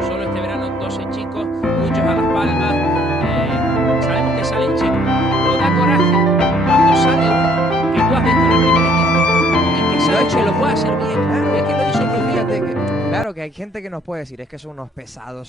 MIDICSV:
0, 0, Header, 1, 4, 480
1, 0, Start_track
1, 0, Tempo, 541028
1, 1447, Time_signature, 6, 3, 24, 8
1, 2868, Tempo, 525855
1, 9588, Tempo, 543478
1, 11920, End_track
2, 0, Start_track
2, 0, Title_t, "Violin"
2, 0, Program_c, 0, 40
2, 0, Note_on_c, 0, 72, 72
2, 705, Note_off_c, 0, 72, 0
2, 1444, Note_on_c, 0, 72, 87
2, 1666, Note_off_c, 0, 72, 0
2, 1691, Note_on_c, 0, 76, 85
2, 1915, Note_on_c, 0, 81, 84
2, 1929, Note_off_c, 0, 76, 0
2, 2151, Note_off_c, 0, 81, 0
2, 2157, Note_on_c, 0, 80, 95
2, 2522, Note_on_c, 0, 81, 89
2, 2536, Note_off_c, 0, 80, 0
2, 2618, Note_on_c, 0, 80, 88
2, 2632, Note_off_c, 0, 81, 0
2, 2850, Note_on_c, 0, 76, 98
2, 2863, Note_off_c, 0, 80, 0
2, 3100, Note_off_c, 0, 76, 0
2, 3112, Note_on_c, 0, 77, 87
2, 3350, Note_on_c, 0, 76, 92
2, 3364, Note_off_c, 0, 77, 0
2, 3589, Note_on_c, 0, 74, 96
2, 3603, Note_off_c, 0, 76, 0
2, 4069, Note_on_c, 0, 72, 85
2, 4082, Note_off_c, 0, 74, 0
2, 4290, Note_off_c, 0, 72, 0
2, 4296, Note_on_c, 0, 76, 100
2, 4369, Note_off_c, 0, 76, 0
2, 4533, Note_on_c, 0, 79, 102
2, 4773, Note_on_c, 0, 84, 109
2, 4786, Note_off_c, 0, 79, 0
2, 5028, Note_on_c, 0, 83, 109
2, 5042, Note_off_c, 0, 84, 0
2, 5392, Note_on_c, 0, 84, 109
2, 5405, Note_off_c, 0, 83, 0
2, 5505, Note_off_c, 0, 84, 0
2, 5511, Note_on_c, 0, 83, 108
2, 5584, Note_off_c, 0, 83, 0
2, 5762, Note_on_c, 0, 79, 111
2, 5835, Note_off_c, 0, 79, 0
2, 6005, Note_on_c, 0, 81, 115
2, 6234, Note_on_c, 0, 79, 116
2, 6248, Note_off_c, 0, 81, 0
2, 6471, Note_off_c, 0, 79, 0
2, 6486, Note_on_c, 0, 77, 114
2, 6949, Note_off_c, 0, 77, 0
2, 6961, Note_on_c, 0, 79, 105
2, 7034, Note_off_c, 0, 79, 0
2, 7202, Note_on_c, 0, 81, 116
2, 7276, Note_off_c, 0, 81, 0
2, 7445, Note_on_c, 0, 83, 111
2, 7686, Note_on_c, 0, 84, 118
2, 7699, Note_off_c, 0, 83, 0
2, 7913, Note_on_c, 0, 86, 118
2, 7927, Note_off_c, 0, 84, 0
2, 8631, Note_on_c, 0, 84, 115
2, 8645, Note_off_c, 0, 86, 0
2, 9353, Note_on_c, 0, 81, 97
2, 9367, Note_off_c, 0, 84, 0
2, 9828, Note_off_c, 0, 81, 0
2, 10078, Note_on_c, 0, 71, 90
2, 10149, Note_off_c, 0, 71, 0
2, 10318, Note_on_c, 0, 74, 93
2, 10530, Note_off_c, 0, 74, 0
2, 10536, Note_on_c, 0, 79, 98
2, 10774, Note_on_c, 0, 77, 91
2, 10787, Note_off_c, 0, 79, 0
2, 11134, Note_off_c, 0, 77, 0
2, 11140, Note_on_c, 0, 74, 76
2, 11187, Note_off_c, 0, 74, 0
2, 11254, Note_on_c, 0, 72, 60
2, 11325, Note_off_c, 0, 72, 0
2, 11505, Note_on_c, 0, 74, 76
2, 11920, Note_off_c, 0, 74, 0
2, 11920, End_track
3, 0, Start_track
3, 0, Title_t, "Grand piano"
3, 0, Program_c, 1, 0
3, 0, Control_c, 1, 64, 127
3, 0, Note_on_c, 1, 36, 56
3, 5, Control_c, 1, 64, 0
3, 160, Control_c, 1, 64, 127
3, 231, Note_on_c, 1, 43, 42
3, 481, Note_on_c, 1, 60, 42
3, 624, Note_off_c, 1, 43, 0
3, 726, Note_on_c, 1, 43, 39
3, 869, Note_off_c, 1, 60, 0
3, 965, Note_on_c, 1, 60, 39
3, 1112, Note_off_c, 1, 43, 0
3, 1210, Note_on_c, 1, 64, 40
3, 1352, Note_off_c, 1, 60, 0
3, 1411, Note_off_c, 1, 36, 0
3, 1446, Note_on_c, 1, 33, 68
3, 1449, Note_off_c, 1, 64, 0
3, 1466, Control_c, 1, 64, 0
3, 1567, Note_on_c, 1, 40, 48
3, 1619, Control_c, 1, 64, 127
3, 1690, Note_on_c, 1, 60, 54
3, 1756, Note_off_c, 1, 40, 0
3, 1804, Note_on_c, 1, 64, 53
3, 1876, Note_off_c, 1, 60, 0
3, 1922, Note_on_c, 1, 69, 57
3, 1993, Note_off_c, 1, 64, 0
3, 2041, Note_on_c, 1, 72, 57
3, 2111, Note_off_c, 1, 69, 0
3, 2137, Note_off_c, 1, 33, 0
3, 2159, Note_off_c, 1, 72, 0
3, 2160, Note_on_c, 1, 40, 68
3, 2174, Control_c, 1, 64, 0
3, 2275, Note_on_c, 1, 47, 53
3, 2318, Control_c, 1, 64, 127
3, 2386, Note_on_c, 1, 62, 57
3, 2466, Note_off_c, 1, 47, 0
3, 2513, Note_on_c, 1, 64, 58
3, 2580, Note_off_c, 1, 62, 0
3, 2622, Note_on_c, 1, 71, 60
3, 2702, Note_off_c, 1, 64, 0
3, 2744, Note_on_c, 1, 74, 57
3, 2816, Note_off_c, 1, 71, 0
3, 2848, Note_off_c, 1, 40, 0
3, 2864, Note_on_c, 1, 33, 69
3, 2865, Note_off_c, 1, 74, 0
3, 2887, Control_c, 1, 64, 0
3, 2984, Note_on_c, 1, 40, 52
3, 3045, Control_c, 1, 64, 127
3, 3106, Note_on_c, 1, 60, 60
3, 3179, Note_off_c, 1, 40, 0
3, 3226, Note_on_c, 1, 64, 55
3, 3300, Note_off_c, 1, 60, 0
3, 3345, Note_on_c, 1, 69, 61
3, 3420, Note_off_c, 1, 64, 0
3, 3463, Note_on_c, 1, 72, 60
3, 3539, Note_off_c, 1, 69, 0
3, 3591, Note_on_c, 1, 76, 68
3, 3658, Note_off_c, 1, 72, 0
3, 3711, Note_on_c, 1, 81, 69
3, 3782, Note_off_c, 1, 76, 0
3, 3836, Note_on_c, 1, 76, 65
3, 3902, Note_off_c, 1, 81, 0
3, 3953, Note_on_c, 1, 72, 62
3, 4024, Note_off_c, 1, 76, 0
3, 4067, Note_on_c, 1, 69, 65
3, 4142, Note_off_c, 1, 72, 0
3, 4185, Note_on_c, 1, 64, 62
3, 4260, Note_off_c, 1, 69, 0
3, 4270, Note_off_c, 1, 33, 0
3, 4303, Note_on_c, 1, 36, 75
3, 4307, Note_off_c, 1, 64, 0
3, 4325, Control_c, 1, 64, 0
3, 4421, Note_on_c, 1, 43, 61
3, 4466, Control_c, 1, 64, 127
3, 4547, Note_on_c, 1, 60, 63
3, 4618, Note_off_c, 1, 43, 0
3, 4661, Note_on_c, 1, 64, 59
3, 4741, Note_off_c, 1, 60, 0
3, 4777, Note_on_c, 1, 67, 65
3, 4857, Note_off_c, 1, 64, 0
3, 4897, Note_on_c, 1, 72, 67
3, 4975, Note_off_c, 1, 67, 0
3, 5005, Note_off_c, 1, 36, 0
3, 5020, Note_on_c, 1, 43, 79
3, 5023, Note_off_c, 1, 72, 0
3, 5046, Control_c, 1, 64, 0
3, 5141, Note_on_c, 1, 50, 61
3, 5200, Control_c, 1, 64, 127
3, 5265, Note_on_c, 1, 62, 67
3, 5338, Note_off_c, 1, 50, 0
3, 5387, Note_on_c, 1, 65, 68
3, 5460, Note_off_c, 1, 62, 0
3, 5514, Note_on_c, 1, 67, 66
3, 5581, Note_off_c, 1, 65, 0
3, 5632, Note_on_c, 1, 74, 68
3, 5705, Note_off_c, 1, 67, 0
3, 5725, Note_off_c, 1, 43, 0
3, 5748, Note_on_c, 1, 36, 81
3, 5752, Note_off_c, 1, 74, 0
3, 5769, Control_c, 1, 64, 0
3, 5871, Note_on_c, 1, 43, 65
3, 5932, Control_c, 1, 64, 127
3, 5996, Note_on_c, 1, 60, 70
3, 6063, Note_off_c, 1, 43, 0
3, 6109, Note_on_c, 1, 64, 68
3, 6185, Note_off_c, 1, 60, 0
3, 6230, Note_on_c, 1, 67, 69
3, 6301, Note_off_c, 1, 64, 0
3, 6352, Note_on_c, 1, 72, 70
3, 6421, Note_off_c, 1, 67, 0
3, 6468, Note_on_c, 1, 76, 78
3, 6543, Note_off_c, 1, 72, 0
3, 6586, Note_on_c, 1, 79, 75
3, 6661, Note_off_c, 1, 76, 0
3, 6709, Note_on_c, 1, 76, 78
3, 6781, Note_off_c, 1, 79, 0
3, 6833, Note_on_c, 1, 72, 70
3, 6902, Note_off_c, 1, 76, 0
3, 6948, Note_on_c, 1, 67, 73
3, 7024, Note_off_c, 1, 72, 0
3, 7065, Note_on_c, 1, 64, 71
3, 7142, Note_off_c, 1, 67, 0
3, 7153, Note_off_c, 1, 36, 0
3, 7187, Note_on_c, 1, 33, 83
3, 7188, Note_off_c, 1, 64, 0
3, 7210, Control_c, 1, 64, 0
3, 7313, Note_on_c, 1, 40, 66
3, 7346, Control_c, 1, 64, 127
3, 7434, Note_on_c, 1, 60, 68
3, 7503, Note_off_c, 1, 40, 0
3, 7550, Note_on_c, 1, 64, 68
3, 7622, Note_off_c, 1, 60, 0
3, 7664, Note_on_c, 1, 69, 66
3, 7740, Note_off_c, 1, 64, 0
3, 7789, Note_on_c, 1, 72, 68
3, 7856, Note_off_c, 1, 69, 0
3, 7915, Note_on_c, 1, 76, 72
3, 7979, Note_off_c, 1, 72, 0
3, 8036, Note_on_c, 1, 81, 70
3, 8102, Note_off_c, 1, 76, 0
3, 8156, Note_on_c, 1, 76, 73
3, 8223, Note_off_c, 1, 81, 0
3, 8265, Note_on_c, 1, 72, 65
3, 8344, Note_off_c, 1, 76, 0
3, 8388, Note_on_c, 1, 69, 66
3, 8459, Note_off_c, 1, 72, 0
3, 8503, Note_on_c, 1, 64, 64
3, 8581, Note_off_c, 1, 69, 0
3, 8590, Note_off_c, 1, 33, 0
3, 8615, Note_on_c, 1, 41, 80
3, 8626, Note_off_c, 1, 64, 0
3, 8645, Control_c, 1, 64, 0
3, 8735, Note_on_c, 1, 48, 58
3, 8820, Control_c, 1, 64, 127
3, 8862, Note_on_c, 1, 57, 61
3, 8934, Note_off_c, 1, 48, 0
3, 8984, Note_on_c, 1, 62, 64
3, 9058, Note_off_c, 1, 57, 0
3, 9109, Note_on_c, 1, 69, 63
3, 9179, Note_off_c, 1, 62, 0
3, 9232, Note_on_c, 1, 62, 60
3, 9301, Note_off_c, 1, 69, 0
3, 9321, Note_off_c, 1, 41, 0
3, 9339, Note_on_c, 1, 42, 75
3, 9351, Note_off_c, 1, 62, 0
3, 9367, Control_c, 1, 64, 0
3, 9463, Note_on_c, 1, 54, 55
3, 9489, Control_c, 1, 64, 127
3, 9586, Note_on_c, 1, 57, 61
3, 9658, Note_off_c, 1, 54, 0
3, 9707, Note_on_c, 1, 63, 61
3, 9777, Note_off_c, 1, 57, 0
3, 9840, Note_on_c, 1, 72, 61
3, 9897, Note_off_c, 1, 63, 0
3, 9953, Note_on_c, 1, 69, 59
3, 10023, Note_off_c, 1, 72, 0
3, 10037, Note_off_c, 1, 42, 0
3, 10067, Note_off_c, 1, 69, 0
3, 10068, Note_on_c, 1, 43, 72
3, 10081, Control_c, 1, 64, 0
3, 10192, Note_on_c, 1, 50, 53
3, 10216, Control_c, 1, 64, 127
3, 10311, Note_on_c, 1, 55, 56
3, 10377, Note_off_c, 1, 50, 0
3, 10427, Note_on_c, 1, 62, 56
3, 10496, Note_off_c, 1, 55, 0
3, 10543, Note_on_c, 1, 74, 57
3, 10613, Note_off_c, 1, 62, 0
3, 10661, Note_on_c, 1, 67, 54
3, 10730, Note_off_c, 1, 74, 0
3, 10756, Note_off_c, 1, 43, 0
3, 10777, Note_off_c, 1, 67, 0
3, 10780, Note_on_c, 1, 45, 63
3, 10793, Control_c, 1, 64, 0
3, 10892, Note_on_c, 1, 57, 49
3, 10920, Control_c, 1, 64, 127
3, 11010, Note_on_c, 1, 60, 51
3, 11085, Note_off_c, 1, 57, 0
3, 11128, Note_on_c, 1, 65, 52
3, 11205, Note_off_c, 1, 60, 0
3, 11254, Note_on_c, 1, 72, 52
3, 11325, Note_off_c, 1, 65, 0
3, 11376, Note_on_c, 1, 65, 49
3, 11450, Note_off_c, 1, 72, 0
3, 11480, Note_off_c, 1, 45, 0
3, 11499, Note_off_c, 1, 65, 0
3, 11499, Note_on_c, 1, 43, 58
3, 11517, Control_c, 1, 64, 0
3, 11633, Note_on_c, 1, 50, 43
3, 11685, Control_c, 1, 64, 127
3, 11755, Note_on_c, 1, 62, 47
3, 11826, Note_off_c, 1, 50, 0
3, 11879, Note_on_c, 1, 67, 44
3, 11920, Note_off_c, 1, 43, 0
3, 11920, Note_off_c, 1, 62, 0
3, 11920, Note_off_c, 1, 67, 0
3, 11920, End_track
4, 0, Start_track
4, 0, Title_t, "Cello"
4, 0, Program_c, 2, 42
4, 0, Note_on_c, 2, 64, 56
4, 1065, Note_off_c, 2, 64, 0
4, 1445, Note_on_c, 2, 52, 66
4, 2122, Note_off_c, 2, 52, 0
4, 2154, Note_on_c, 2, 50, 69
4, 2866, Note_on_c, 2, 48, 74
4, 2880, Note_off_c, 2, 50, 0
4, 4293, Note_off_c, 2, 48, 0
4, 4299, Note_on_c, 2, 48, 75
4, 5010, Note_off_c, 2, 48, 0
4, 5028, Note_on_c, 2, 53, 79
4, 5737, Note_on_c, 2, 52, 85
4, 5751, Note_off_c, 2, 53, 0
4, 7184, Note_off_c, 2, 52, 0
4, 7189, Note_on_c, 2, 52, 89
4, 8623, Note_on_c, 2, 50, 80
4, 8637, Note_off_c, 2, 52, 0
4, 9355, Note_on_c, 2, 51, 71
4, 9369, Note_off_c, 2, 50, 0
4, 10068, Note_on_c, 2, 50, 73
4, 10081, Note_off_c, 2, 51, 0
4, 10764, Note_off_c, 2, 50, 0
4, 10770, Note_on_c, 2, 48, 63
4, 11483, Note_off_c, 2, 48, 0
4, 11499, Note_on_c, 2, 47, 59
4, 11920, Note_off_c, 2, 47, 0
4, 11920, End_track
0, 0, End_of_file